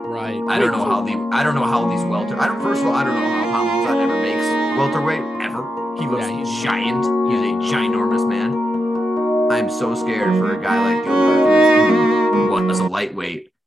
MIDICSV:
0, 0, Header, 1, 3, 480
1, 0, Start_track
1, 0, Key_signature, -6, "minor"
1, 0, Tempo, 423430
1, 1980, Time_signature, 5, 2, 24, 8
1, 14611, End_track
2, 0, Start_track
2, 0, Title_t, "Hammered dulcimer"
2, 0, Program_c, 0, 15
2, 0, Note_on_c, 0, 58, 66
2, 0, Note_on_c, 0, 61, 60
2, 0, Note_on_c, 0, 65, 55
2, 44, Note_on_c, 0, 70, 59
2, 275, Note_off_c, 0, 58, 0
2, 280, Note_on_c, 0, 58, 60
2, 521, Note_off_c, 0, 65, 0
2, 525, Note_on_c, 0, 65, 59
2, 760, Note_off_c, 0, 61, 0
2, 765, Note_on_c, 0, 61, 54
2, 1242, Note_off_c, 0, 65, 0
2, 1247, Note_on_c, 0, 65, 61
2, 1496, Note_off_c, 0, 58, 0
2, 1500, Note_on_c, 0, 58, 64
2, 1734, Note_off_c, 0, 70, 0
2, 1739, Note_on_c, 0, 70, 57
2, 1982, Note_off_c, 0, 61, 0
2, 1987, Note_on_c, 0, 61, 64
2, 2466, Note_on_c, 0, 68, 59
2, 2699, Note_off_c, 0, 58, 0
2, 2704, Note_on_c, 0, 58, 62
2, 2940, Note_off_c, 0, 65, 0
2, 2945, Note_on_c, 0, 65, 58
2, 3182, Note_off_c, 0, 61, 0
2, 3186, Note_on_c, 0, 61, 58
2, 3661, Note_off_c, 0, 65, 0
2, 3665, Note_on_c, 0, 65, 55
2, 3897, Note_off_c, 0, 58, 0
2, 3902, Note_on_c, 0, 58, 67
2, 4135, Note_off_c, 0, 70, 0
2, 4140, Note_on_c, 0, 70, 54
2, 4379, Note_off_c, 0, 61, 0
2, 4384, Note_on_c, 0, 61, 66
2, 4858, Note_off_c, 0, 68, 0
2, 4863, Note_on_c, 0, 68, 57
2, 5100, Note_off_c, 0, 58, 0
2, 5104, Note_on_c, 0, 58, 60
2, 5339, Note_off_c, 0, 65, 0
2, 5343, Note_on_c, 0, 65, 63
2, 5581, Note_off_c, 0, 61, 0
2, 5586, Note_on_c, 0, 61, 57
2, 6056, Note_off_c, 0, 65, 0
2, 6061, Note_on_c, 0, 65, 55
2, 6299, Note_off_c, 0, 58, 0
2, 6304, Note_on_c, 0, 58, 62
2, 6534, Note_off_c, 0, 70, 0
2, 6539, Note_on_c, 0, 70, 60
2, 6778, Note_off_c, 0, 58, 0
2, 6783, Note_on_c, 0, 58, 75
2, 7261, Note_off_c, 0, 70, 0
2, 7266, Note_on_c, 0, 70, 61
2, 7500, Note_off_c, 0, 58, 0
2, 7504, Note_on_c, 0, 58, 58
2, 7747, Note_on_c, 0, 66, 70
2, 7815, Note_off_c, 0, 65, 0
2, 7978, Note_off_c, 0, 61, 0
2, 7983, Note_on_c, 0, 61, 55
2, 8299, Note_off_c, 0, 68, 0
2, 8461, Note_off_c, 0, 66, 0
2, 8465, Note_on_c, 0, 66, 59
2, 8710, Note_off_c, 0, 58, 0
2, 8715, Note_on_c, 0, 58, 63
2, 8942, Note_off_c, 0, 70, 0
2, 8946, Note_on_c, 0, 70, 60
2, 9185, Note_off_c, 0, 58, 0
2, 9189, Note_on_c, 0, 58, 70
2, 9658, Note_off_c, 0, 70, 0
2, 9663, Note_on_c, 0, 70, 66
2, 9902, Note_off_c, 0, 58, 0
2, 9907, Note_on_c, 0, 58, 59
2, 10142, Note_off_c, 0, 66, 0
2, 10146, Note_on_c, 0, 66, 60
2, 10388, Note_on_c, 0, 63, 55
2, 10857, Note_off_c, 0, 66, 0
2, 10861, Note_on_c, 0, 66, 54
2, 11102, Note_off_c, 0, 58, 0
2, 11106, Note_on_c, 0, 58, 60
2, 11339, Note_off_c, 0, 70, 0
2, 11344, Note_on_c, 0, 70, 52
2, 11583, Note_off_c, 0, 58, 0
2, 11588, Note_on_c, 0, 58, 80
2, 12059, Note_off_c, 0, 70, 0
2, 12064, Note_on_c, 0, 70, 68
2, 12300, Note_off_c, 0, 58, 0
2, 12304, Note_on_c, 0, 58, 70
2, 12362, Note_off_c, 0, 61, 0
2, 12539, Note_off_c, 0, 66, 0
2, 12543, Note_on_c, 0, 66, 73
2, 12774, Note_off_c, 0, 63, 0
2, 12778, Note_on_c, 0, 63, 65
2, 13247, Note_off_c, 0, 66, 0
2, 13251, Note_on_c, 0, 66, 70
2, 13489, Note_off_c, 0, 58, 0
2, 13494, Note_on_c, 0, 58, 70
2, 13725, Note_off_c, 0, 70, 0
2, 13730, Note_on_c, 0, 70, 76
2, 13971, Note_off_c, 0, 58, 0
2, 13975, Note_on_c, 0, 58, 79
2, 14442, Note_off_c, 0, 70, 0
2, 14447, Note_on_c, 0, 70, 72
2, 14611, Note_off_c, 0, 58, 0
2, 14611, Note_off_c, 0, 63, 0
2, 14611, Note_off_c, 0, 66, 0
2, 14611, Note_off_c, 0, 70, 0
2, 14611, End_track
3, 0, Start_track
3, 0, Title_t, "Cello"
3, 0, Program_c, 1, 42
3, 1976, Note_on_c, 1, 53, 65
3, 2465, Note_on_c, 1, 56, 70
3, 2482, Note_off_c, 1, 53, 0
3, 2945, Note_off_c, 1, 56, 0
3, 2955, Note_on_c, 1, 61, 75
3, 3397, Note_off_c, 1, 61, 0
3, 3432, Note_on_c, 1, 63, 84
3, 3905, Note_on_c, 1, 65, 89
3, 3922, Note_off_c, 1, 63, 0
3, 4393, Note_on_c, 1, 61, 82
3, 4410, Note_off_c, 1, 65, 0
3, 4634, Note_on_c, 1, 63, 83
3, 4651, Note_off_c, 1, 61, 0
3, 6072, Note_off_c, 1, 63, 0
3, 11590, Note_on_c, 1, 54, 78
3, 11810, Note_off_c, 1, 54, 0
3, 11830, Note_on_c, 1, 56, 80
3, 11936, Note_off_c, 1, 56, 0
3, 12078, Note_on_c, 1, 58, 87
3, 12516, Note_off_c, 1, 58, 0
3, 12560, Note_on_c, 1, 61, 88
3, 12996, Note_off_c, 1, 61, 0
3, 13016, Note_on_c, 1, 63, 107
3, 13485, Note_on_c, 1, 58, 100
3, 13502, Note_off_c, 1, 63, 0
3, 13969, Note_off_c, 1, 58, 0
3, 13976, Note_on_c, 1, 56, 84
3, 14198, Note_off_c, 1, 56, 0
3, 14219, Note_on_c, 1, 54, 86
3, 14611, Note_off_c, 1, 54, 0
3, 14611, End_track
0, 0, End_of_file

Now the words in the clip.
Right. I don't know so- how the I don't know how these welter. I don't. First of all, I don't know how Khamzat ever makes welterweight ever. He looks Yeah, he's- giant. He's yeah, a he ginormous man. I'm so scared for a guy like Gilbert, who's who was a lightweight,